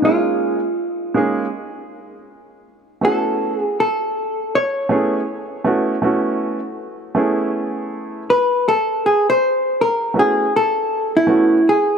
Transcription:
0, 0, Header, 1, 3, 480
1, 0, Start_track
1, 0, Tempo, 750000
1, 21, Time_signature, 4, 2, 24, 8
1, 7663, End_track
2, 0, Start_track
2, 0, Title_t, "Hollow-body jazz guitar"
2, 0, Program_c, 0, 26
2, 32, Note_on_c, 0, 65, 72
2, 961, Note_off_c, 0, 65, 0
2, 1950, Note_on_c, 0, 69, 90
2, 2289, Note_off_c, 0, 69, 0
2, 2289, Note_on_c, 0, 68, 90
2, 2425, Note_off_c, 0, 68, 0
2, 2433, Note_on_c, 0, 69, 94
2, 2912, Note_off_c, 0, 69, 0
2, 2914, Note_on_c, 0, 73, 99
2, 5282, Note_off_c, 0, 73, 0
2, 5313, Note_on_c, 0, 71, 101
2, 5554, Note_off_c, 0, 71, 0
2, 5558, Note_on_c, 0, 69, 103
2, 5796, Note_off_c, 0, 69, 0
2, 5799, Note_on_c, 0, 68, 81
2, 5929, Note_off_c, 0, 68, 0
2, 5950, Note_on_c, 0, 72, 102
2, 6278, Note_off_c, 0, 72, 0
2, 6281, Note_on_c, 0, 70, 100
2, 6518, Note_off_c, 0, 70, 0
2, 6523, Note_on_c, 0, 68, 89
2, 6736, Note_off_c, 0, 68, 0
2, 6761, Note_on_c, 0, 69, 104
2, 7114, Note_off_c, 0, 69, 0
2, 7146, Note_on_c, 0, 64, 83
2, 7479, Note_off_c, 0, 64, 0
2, 7482, Note_on_c, 0, 68, 86
2, 7663, Note_off_c, 0, 68, 0
2, 7663, End_track
3, 0, Start_track
3, 0, Title_t, "Grand piano"
3, 0, Program_c, 1, 0
3, 14, Note_on_c, 1, 56, 63
3, 20, Note_on_c, 1, 58, 57
3, 22, Note_on_c, 1, 61, 56
3, 28, Note_on_c, 1, 63, 59
3, 32, Note_on_c, 1, 68, 65
3, 376, Note_off_c, 1, 56, 0
3, 380, Note_off_c, 1, 58, 0
3, 380, Note_off_c, 1, 61, 0
3, 383, Note_off_c, 1, 63, 0
3, 385, Note_off_c, 1, 68, 0
3, 732, Note_on_c, 1, 56, 73
3, 737, Note_on_c, 1, 58, 67
3, 741, Note_on_c, 1, 61, 65
3, 746, Note_on_c, 1, 63, 63
3, 750, Note_on_c, 1, 68, 85
3, 922, Note_off_c, 1, 56, 0
3, 924, Note_off_c, 1, 58, 0
3, 926, Note_off_c, 1, 61, 0
3, 928, Note_off_c, 1, 63, 0
3, 930, Note_off_c, 1, 68, 0
3, 1928, Note_on_c, 1, 57, 61
3, 1932, Note_on_c, 1, 59, 59
3, 1937, Note_on_c, 1, 61, 59
3, 1942, Note_on_c, 1, 64, 60
3, 1947, Note_on_c, 1, 66, 74
3, 2293, Note_off_c, 1, 57, 0
3, 2296, Note_off_c, 1, 59, 0
3, 2298, Note_off_c, 1, 61, 0
3, 2300, Note_off_c, 1, 64, 0
3, 2303, Note_off_c, 1, 66, 0
3, 3131, Note_on_c, 1, 57, 74
3, 3136, Note_on_c, 1, 59, 69
3, 3139, Note_on_c, 1, 61, 67
3, 3143, Note_on_c, 1, 64, 64
3, 3147, Note_on_c, 1, 68, 78
3, 3321, Note_off_c, 1, 57, 0
3, 3324, Note_off_c, 1, 59, 0
3, 3325, Note_off_c, 1, 61, 0
3, 3327, Note_off_c, 1, 64, 0
3, 3329, Note_off_c, 1, 68, 0
3, 3612, Note_on_c, 1, 57, 74
3, 3615, Note_on_c, 1, 59, 67
3, 3620, Note_on_c, 1, 61, 65
3, 3623, Note_on_c, 1, 64, 64
3, 3627, Note_on_c, 1, 66, 82
3, 3802, Note_off_c, 1, 57, 0
3, 3803, Note_off_c, 1, 59, 0
3, 3806, Note_off_c, 1, 61, 0
3, 3807, Note_off_c, 1, 64, 0
3, 3809, Note_off_c, 1, 66, 0
3, 3852, Note_on_c, 1, 57, 69
3, 3857, Note_on_c, 1, 59, 59
3, 3861, Note_on_c, 1, 61, 68
3, 3865, Note_on_c, 1, 64, 67
3, 3868, Note_on_c, 1, 66, 79
3, 4215, Note_off_c, 1, 57, 0
3, 4218, Note_off_c, 1, 59, 0
3, 4220, Note_off_c, 1, 61, 0
3, 4222, Note_off_c, 1, 64, 0
3, 4223, Note_off_c, 1, 66, 0
3, 4574, Note_on_c, 1, 57, 75
3, 4577, Note_on_c, 1, 59, 66
3, 4581, Note_on_c, 1, 61, 64
3, 4587, Note_on_c, 1, 64, 73
3, 4592, Note_on_c, 1, 68, 72
3, 5261, Note_off_c, 1, 57, 0
3, 5263, Note_off_c, 1, 59, 0
3, 5265, Note_off_c, 1, 61, 0
3, 5268, Note_off_c, 1, 64, 0
3, 5270, Note_off_c, 1, 68, 0
3, 6490, Note_on_c, 1, 57, 56
3, 6493, Note_on_c, 1, 59, 56
3, 6500, Note_on_c, 1, 61, 55
3, 6503, Note_on_c, 1, 64, 61
3, 6509, Note_on_c, 1, 66, 68
3, 6680, Note_off_c, 1, 57, 0
3, 6682, Note_off_c, 1, 59, 0
3, 6686, Note_off_c, 1, 61, 0
3, 6687, Note_off_c, 1, 64, 0
3, 6690, Note_off_c, 1, 66, 0
3, 7211, Note_on_c, 1, 57, 72
3, 7215, Note_on_c, 1, 59, 61
3, 7219, Note_on_c, 1, 61, 62
3, 7223, Note_on_c, 1, 64, 62
3, 7226, Note_on_c, 1, 66, 70
3, 7401, Note_off_c, 1, 57, 0
3, 7403, Note_off_c, 1, 59, 0
3, 7405, Note_off_c, 1, 61, 0
3, 7407, Note_off_c, 1, 64, 0
3, 7409, Note_off_c, 1, 66, 0
3, 7663, End_track
0, 0, End_of_file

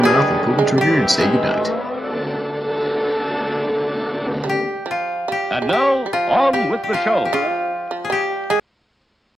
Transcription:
0, 0, Header, 1, 3, 480
1, 0, Start_track
1, 0, Tempo, 758534
1, 754, Time_signature, 4, 2, 24, 8
1, 754, Tempo, 792602
1, 1714, Tempo, 829876
1, 3634, Tempo, 794702
1, 5145, End_track
2, 0, Start_track
2, 0, Title_t, "Koto"
2, 0, Program_c, 0, 107
2, 0, Note_on_c, 0, 65, 77
2, 0, Note_on_c, 0, 67, 91
2, 32, Note_on_c, 0, 68, 86
2, 70, Note_off_c, 0, 67, 0
2, 513, Note_on_c, 0, 67, 75
2, 551, Note_off_c, 0, 68, 0
2, 596, Note_off_c, 0, 65, 0
2, 763, Note_on_c, 0, 56, 70
2, 981, Note_off_c, 0, 56, 0
2, 981, Note_on_c, 0, 57, 70
2, 1059, Note_off_c, 0, 57, 0
2, 1059, Note_on_c, 0, 58, 70
2, 1144, Note_off_c, 0, 58, 0
2, 1144, Note_on_c, 0, 59, 70
2, 1229, Note_off_c, 0, 59, 0
2, 1229, Note_on_c, 0, 60, 70
2, 1756, Note_off_c, 0, 67, 0
2, 2309, Note_off_c, 0, 60, 0
2, 2707, Note_on_c, 0, 67, 66
2, 2947, Note_on_c, 0, 65, 56
2, 3183, Note_off_c, 0, 67, 0
2, 3185, Note_on_c, 0, 67, 58
2, 3418, Note_off_c, 0, 67, 0
2, 3421, Note_on_c, 0, 67, 56
2, 3652, Note_off_c, 0, 65, 0
2, 3655, Note_on_c, 0, 65, 67
2, 3895, Note_off_c, 0, 67, 0
2, 3898, Note_on_c, 0, 67, 62
2, 4078, Note_off_c, 0, 67, 0
2, 4081, Note_on_c, 0, 67, 48
2, 4142, Note_off_c, 0, 65, 0
2, 4144, Note_on_c, 0, 65, 64
2, 4331, Note_off_c, 0, 67, 0
2, 4333, Note_on_c, 0, 67, 47
2, 4380, Note_off_c, 0, 65, 0
2, 4382, Note_on_c, 0, 65, 65
2, 4811, Note_on_c, 0, 68, 48
2, 4848, Note_off_c, 0, 67, 0
2, 4858, Note_on_c, 0, 67, 72
2, 4894, Note_off_c, 0, 68, 0
2, 5086, Note_on_c, 0, 68, 72
2, 5123, Note_off_c, 0, 67, 0
2, 5145, Note_off_c, 0, 65, 0
2, 5145, Note_off_c, 0, 68, 0
2, 5145, End_track
3, 0, Start_track
3, 0, Title_t, "Shamisen"
3, 0, Program_c, 1, 106
3, 22, Note_on_c, 1, 55, 82
3, 104, Note_off_c, 1, 55, 0
3, 104, Note_on_c, 1, 56, 82
3, 359, Note_off_c, 1, 56, 0
3, 371, Note_on_c, 1, 56, 75
3, 491, Note_off_c, 1, 56, 0
3, 493, Note_on_c, 1, 55, 68
3, 727, Note_off_c, 1, 55, 0
3, 754, Note_on_c, 1, 48, 57
3, 2173, Note_off_c, 1, 48, 0
3, 2674, Note_on_c, 1, 55, 54
3, 2896, Note_off_c, 1, 55, 0
3, 2918, Note_on_c, 1, 53, 50
3, 3139, Note_off_c, 1, 53, 0
3, 3163, Note_on_c, 1, 55, 56
3, 3344, Note_off_c, 1, 55, 0
3, 3358, Note_on_c, 1, 56, 42
3, 3397, Note_off_c, 1, 56, 0
3, 3400, Note_on_c, 1, 55, 54
3, 3581, Note_off_c, 1, 55, 0
3, 3613, Note_on_c, 1, 55, 44
3, 3645, Note_off_c, 1, 55, 0
3, 3656, Note_on_c, 1, 53, 53
3, 3875, Note_off_c, 1, 53, 0
3, 3902, Note_on_c, 1, 55, 61
3, 4117, Note_off_c, 1, 55, 0
3, 4139, Note_on_c, 1, 53, 51
3, 4353, Note_off_c, 1, 53, 0
3, 4378, Note_on_c, 1, 53, 60
3, 4702, Note_off_c, 1, 53, 0
3, 4729, Note_on_c, 1, 53, 55
3, 4834, Note_off_c, 1, 53, 0
3, 4843, Note_on_c, 1, 55, 65
3, 5062, Note_off_c, 1, 55, 0
3, 5086, Note_on_c, 1, 56, 66
3, 5145, Note_off_c, 1, 56, 0
3, 5145, End_track
0, 0, End_of_file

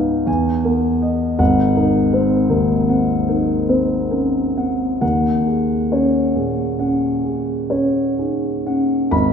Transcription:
0, 0, Header, 1, 2, 480
1, 0, Start_track
1, 0, Key_signature, -6, "minor"
1, 0, Tempo, 746269
1, 897, Time_signature, 9, 3, 24, 8
1, 1614, Tempo, 807537
1, 2574, Tempo, 894188
1, 4494, Tempo, 943396
1, 5321, End_track
2, 0, Start_track
2, 0, Title_t, "Grand piano"
2, 0, Program_c, 0, 0
2, 0, Control_c, 0, 64, 127
2, 0, Note_on_c, 0, 37, 54
2, 0, Note_on_c, 0, 44, 42
2, 0, Note_on_c, 0, 59, 39
2, 0, Note_on_c, 0, 63, 41
2, 0, Note_on_c, 0, 71, 43
2, 0, Note_on_c, 0, 75, 44
2, 0, Note_on_c, 0, 77, 43
2, 77, Note_off_c, 0, 77, 0
2, 79, Note_off_c, 0, 59, 0
2, 153, Note_off_c, 0, 37, 0
2, 167, Note_on_c, 0, 40, 52
2, 174, Note_off_c, 0, 63, 0
2, 174, Note_off_c, 0, 71, 0
2, 174, Note_on_c, 0, 80, 61
2, 188, Control_c, 0, 64, 0
2, 192, Note_off_c, 0, 44, 0
2, 194, Note_off_c, 0, 75, 0
2, 300, Control_c, 0, 64, 127
2, 416, Note_on_c, 0, 70, 42
2, 418, Note_on_c, 0, 59, 40
2, 560, Note_off_c, 0, 80, 0
2, 656, Note_on_c, 0, 75, 45
2, 801, Note_off_c, 0, 70, 0
2, 802, Note_off_c, 0, 59, 0
2, 872, Note_off_c, 0, 40, 0
2, 892, Note_on_c, 0, 32, 59
2, 894, Note_on_c, 0, 78, 68
2, 897, Note_off_c, 0, 75, 0
2, 908, Control_c, 0, 64, 0
2, 1010, Control_c, 0, 64, 127
2, 1130, Note_on_c, 0, 63, 39
2, 1135, Note_on_c, 0, 70, 41
2, 1276, Note_off_c, 0, 78, 0
2, 1368, Note_on_c, 0, 60, 43
2, 1372, Note_on_c, 0, 72, 43
2, 1513, Note_off_c, 0, 63, 0
2, 1516, Note_off_c, 0, 70, 0
2, 1604, Note_on_c, 0, 39, 43
2, 1606, Note_on_c, 0, 70, 44
2, 1748, Note_off_c, 0, 60, 0
2, 1750, Note_off_c, 0, 72, 0
2, 1841, Note_on_c, 0, 60, 38
2, 1843, Note_on_c, 0, 78, 42
2, 1980, Note_off_c, 0, 39, 0
2, 1981, Note_off_c, 0, 70, 0
2, 2076, Note_on_c, 0, 70, 40
2, 2077, Note_on_c, 0, 63, 37
2, 2224, Note_off_c, 0, 60, 0
2, 2225, Note_off_c, 0, 78, 0
2, 2313, Note_on_c, 0, 60, 37
2, 2318, Note_on_c, 0, 72, 41
2, 2471, Note_off_c, 0, 63, 0
2, 2471, Note_off_c, 0, 70, 0
2, 2562, Note_on_c, 0, 61, 30
2, 2566, Note_on_c, 0, 70, 35
2, 2710, Note_off_c, 0, 60, 0
2, 2712, Note_off_c, 0, 72, 0
2, 2805, Note_off_c, 0, 61, 0
2, 2813, Note_on_c, 0, 60, 36
2, 2815, Note_on_c, 0, 78, 37
2, 2952, Note_off_c, 0, 70, 0
2, 3030, Note_off_c, 0, 32, 0
2, 3043, Note_off_c, 0, 78, 0
2, 3049, Note_on_c, 0, 39, 47
2, 3051, Note_on_c, 0, 78, 55
2, 3055, Note_off_c, 0, 60, 0
2, 3065, Control_c, 0, 64, 0
2, 3173, Control_c, 0, 64, 127
2, 3297, Note_on_c, 0, 68, 33
2, 3441, Note_off_c, 0, 78, 0
2, 3537, Note_on_c, 0, 61, 33
2, 3538, Note_on_c, 0, 73, 35
2, 3679, Note_off_c, 0, 68, 0
2, 3771, Note_on_c, 0, 46, 33
2, 3771, Note_on_c, 0, 68, 35
2, 3918, Note_off_c, 0, 61, 0
2, 3918, Note_off_c, 0, 73, 0
2, 4006, Note_on_c, 0, 61, 32
2, 4006, Note_on_c, 0, 78, 35
2, 4154, Note_off_c, 0, 46, 0
2, 4154, Note_off_c, 0, 68, 0
2, 4247, Note_on_c, 0, 68, 32
2, 4393, Note_off_c, 0, 61, 0
2, 4393, Note_off_c, 0, 78, 0
2, 4493, Note_on_c, 0, 73, 34
2, 4499, Note_on_c, 0, 61, 33
2, 4635, Note_off_c, 0, 68, 0
2, 4741, Note_on_c, 0, 63, 28
2, 4742, Note_on_c, 0, 68, 31
2, 4879, Note_off_c, 0, 73, 0
2, 4882, Note_off_c, 0, 61, 0
2, 4979, Note_off_c, 0, 63, 0
2, 4984, Note_on_c, 0, 61, 32
2, 4984, Note_on_c, 0, 78, 35
2, 5124, Note_off_c, 0, 68, 0
2, 5193, Note_off_c, 0, 39, 0
2, 5213, Note_on_c, 0, 32, 50
2, 5213, Note_on_c, 0, 83, 55
2, 5220, Note_off_c, 0, 61, 0
2, 5220, Note_off_c, 0, 78, 0
2, 5227, Control_c, 0, 64, 0
2, 5321, Note_off_c, 0, 32, 0
2, 5321, Note_off_c, 0, 83, 0
2, 5321, End_track
0, 0, End_of_file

